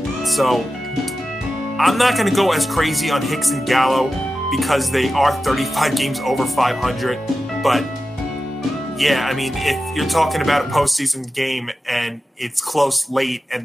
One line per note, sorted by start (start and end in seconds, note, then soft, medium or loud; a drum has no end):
0.04 0.92 D2 loud
0.04 0.48 D3 medium
0.04 0.50 A3 medium
0.04 0.51 E4 medium
0.04 0.51 F#4 medium
0.04 0.70 E5 medium
0.04 kick loud
0.04 crash loud
0.50 0.73 D3 medium
0.50 0.73 A3 medium
0.50 0.73 E4 medium
0.50 0.71 F#4 medium
0.50 snare medium
0.50 ride medium
0.73 0.96 A3 soft
0.73 0.96 E4 soft
0.73 0.96 F#4 medium
0.73 0.97 F#5 medium
0.96 1.18 D2 medium
0.96 1.19 D3 medium
0.96 1.20 A3 medium
0.96 1.18 E4 medium
0.96 1.17 F#4 medium
0.96 1.19 F#5 medium
0.96 snare medium
0.96 ride medium
1.18 1.39 A1 medium
1.18 1.41 A3 soft
1.18 1.42 E4 soft
1.18 1.41 F#4 soft
1.18 1.43 E5 medium
1.18 ride medium
1.41 2.05 A1 loud
1.41 1.87 A2 medium
1.41 1.85 E3 medium
1.41 1.86 A3 medium
1.41 1.86 C#4 medium
1.41 1.88 A4 medium
1.41 2.12 C#5 medium
1.41 kick loud
1.41 ride medium
1.86 2.09 E3 medium
1.86 2.09 A3 medium
1.86 2.09 C#4 medium
1.86 2.08 A4 medium
1.86 snare medium
1.86 ride medium
2.08 2.73 A1 medium
2.08 2.31 A3 soft
2.08 2.32 C#4 soft
2.08 2.32 A4 soft
2.08 2.29 E5 medium
2.30 2.54 E3 medium
2.30 2.55 A3 medium
2.30 2.53 C#4 medium
2.30 2.53 A4 medium
2.30 2.78 E5 medium
2.30 snare medium
2.30 ride medium
2.54 2.76 A3 soft
2.54 2.77 C#4 soft
2.54 2.77 A4 medium
2.54 ride medium
2.76 3.63 D2 loud
2.76 3.22 D3 medium
2.76 3.21 E3 medium
2.76 3.23 A3 medium
2.76 3.22 D4 medium
2.76 3.23 F#4 medium
2.76 3.23 F#5 loud
2.76 kick loud
2.76 ride medium
3.21 3.45 E3 medium
3.21 3.45 A3 medium
3.21 3.44 D4 medium
3.21 3.43 F#4 medium
3.21 3.69 E5 medium
3.21 snare medium
3.21 ride medium
3.44 3.67 A3 soft
3.44 3.68 D4 soft
3.44 3.67 F#4 medium
3.66 3.88 D2 medium
3.66 3.90 E3 medium
3.66 3.89 A3 medium
3.66 3.89 D4 medium
3.66 3.87 F#4 medium
3.66 4.12 F#5 loud
3.66 snare medium
3.66 ride medium
3.88 4.10 D2 medium
3.88 4.12 A3 soft
3.88 4.13 D4 soft
3.88 4.12 F#4 medium
3.88 ride medium
4.12 4.76 F2 loud
4.12 4.57 F3 medium
4.12 4.58 A3 medium
4.12 4.58 C4 medium
4.12 4.58 G4 medium
4.12 4.33 G5 loud
4.12 kick loud
4.12 ride medium
4.35 4.58 C6 loud
4.57 4.80 F3 medium
4.57 4.81 A3 medium
4.57 4.81 C4 medium
4.57 4.79 G4 medium
4.57 5.04 A5 medium
4.57 snare medium
4.57 ride medium
4.79 5.43 F2 medium
4.79 5.03 A3 soft
4.79 5.04 C4 soft
4.79 5.03 G4 medium
5.02 5.25 F3 medium
5.02 5.26 A3 medium
5.02 5.25 C4 medium
5.02 5.24 G4 medium
5.02 5.35 G5 medium
5.02 snare medium
5.02 ride medium
5.25 5.47 A3 soft
5.25 5.48 C4 soft
5.25 5.48 G4 soft
5.25 ride medium
5.46 6.33 D2 loud
5.46 5.91 D3 medium
5.46 5.93 A3 medium
5.46 5.94 E4 medium
5.46 5.94 F#4 medium
5.46 5.96 E5 medium
5.46 kick loud
5.46 crash medium
5.91 6.37 D3 medium
5.91 6.39 A3 medium
5.91 6.40 E4 medium
5.91 6.39 F#4 medium
5.91 snare medium
5.91 ride medium
5.96 6.12 D5 medium
6.16 6.37 F#5 medium
6.37 6.60 D2 medium
6.37 6.61 D3 medium
6.37 6.61 A3 medium
6.37 6.61 E4 medium
6.37 6.60 F#4 medium
6.37 6.59 F#5 medium
6.37 snare medium
6.37 ride medium
6.59 6.81 A#1 medium
6.59 6.84 E4 soft
6.59 6.83 F#4 soft
6.59 6.83 E5 medium
6.59 ride medium
6.64 6.82 A3 soft
6.82 7.46 A1 loud
6.82 7.28 A2 medium
6.82 7.27 E3 medium
6.82 7.28 A3 medium
6.82 7.28 C#4 medium
6.82 7.29 A4 medium
6.82 7.52 C#5 medium
6.82 kick loud
6.82 ride medium
7.27 7.50 E3 medium
7.27 7.51 A3 medium
7.27 7.51 C#4 medium
7.27 7.50 A4 medium
7.27 snare medium
7.27 ride medium
7.49 8.14 A1 medium
7.49 7.73 A3 soft
7.49 7.73 C#4 soft
7.49 7.73 A4 soft
7.49 7.70 E5 medium
7.71 8.17 E3 medium
7.71 8.17 A3 medium
7.71 8.18 C#4 medium
7.71 8.18 E5 medium
7.71 snare medium
7.71 ride medium
7.75 8.19 A4 medium
7.96 ride medium
8.17 9.05 D2 loud
8.17 8.62 D3 medium
8.17 8.63 A3 medium
8.17 8.63 E4 medium
8.17 8.64 F#4 medium
8.17 8.62 F#5 loud
8.17 kick loud
8.17 ride medium
8.62 8.86 D3 medium
8.62 8.86 A3 medium
8.62 8.85 E4 medium
8.62 8.84 F#4 medium
8.62 9.10 E5 medium
8.62 snare medium
8.62 ride medium
8.85 9.07 A3 soft
8.85 9.08 E4 soft
8.85 9.08 F#4 medium
9.07 9.29 D2 medium
9.07 9.52 D3 medium
9.07 9.53 A3 medium
9.07 9.53 E4 medium
9.07 9.53 F#4 medium
9.07 9.52 F#5 medium
9.07 snare medium
9.07 ride medium
9.31 9.52 D2 medium
9.31 ride medium
9.52 10.18 F2 medium
9.52 9.98 F3 medium
9.52 9.98 A3 medium
9.52 9.99 C4 medium
9.52 9.99 G4 medium
9.52 9.76 G5 medium
9.52 kick loud
9.52 ride medium
9.78 9.98 A5 medium
9.99 10.22 F3 medium
9.99 10.22 A3 medium
9.99 10.22 C4 medium
9.99 10.21 G4 medium
9.99 10.43 G5 medium
9.99 snare medium
9.99 ride medium
10.21 10.42 F2 medium
10.21 10.43 A3 soft
10.21 10.43 C4 soft
10.21 10.45 G4 soft
10.44 10.65 G1 medium
10.44 10.86 F3 medium
10.44 10.86 A3 medium
10.44 10.86 C4 medium
10.44 10.86 G4 medium
10.44 10.77 F5 medium
10.44 snare medium
10.44 ride medium
10.67 10.86 A1 medium
10.67 high tom medium
10.82 kick medium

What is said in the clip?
So I'm not going to go as crazy on Hicks and Gallo because they are 35 games over 500, but yeah, I mean, if you're talking about a postseason game and it's close late and